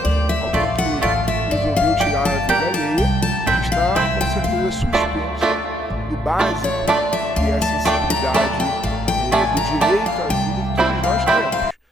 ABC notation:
X:1
M:3/4
L:1/8
Q:1/4=123
K:Dm
V:1 name="Steel-string acoustic guitar"
d e f ^f =f e | d f g a b a | g a g f e g | f6 |
z3 ^c d e | f a g b a g | f g ^g b a f | g3 f e f |]
V:2 name="Mandolin"
z2 [A,Fda] z [A,Fda] z | z2 [B,Gdg] z [B,Gdg] z | z2 [CEcg] z [CEcg] z | z2 [A,Fda] z [A,Fda] z |
z2 [A,Fda] z [A,Fda] z | z2 [A,Fda] z [A,Fda] z | z2 [A,Fda] z [A,Fda] z | z2 [CEcg] z [CEcg] z |]
V:3 name="Five-string banjo"
z6 | z6 | z6 | z2 [A,D] z [A,D] z |
z2 [A,D] z [A,D] z | z2 [A,D] z [A,D] z | z2 [A,D] z [A,D] z | z2 [G,CE] z [G,CE] z |]
V:4 name="Upright bass" clef=bass
D,,2 B,,,2 A,,,2 | G,,,6 | C,,2 B,,,2 C,,2 | D,,6 |
A,,,6 | D,,6 | A,,,6 | C,,6 |]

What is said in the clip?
Alguém que resolveu tirar a vida alheia está com certeza suspenso do básico, que é a sensibilidade é, do direito à vida que todos nós temos.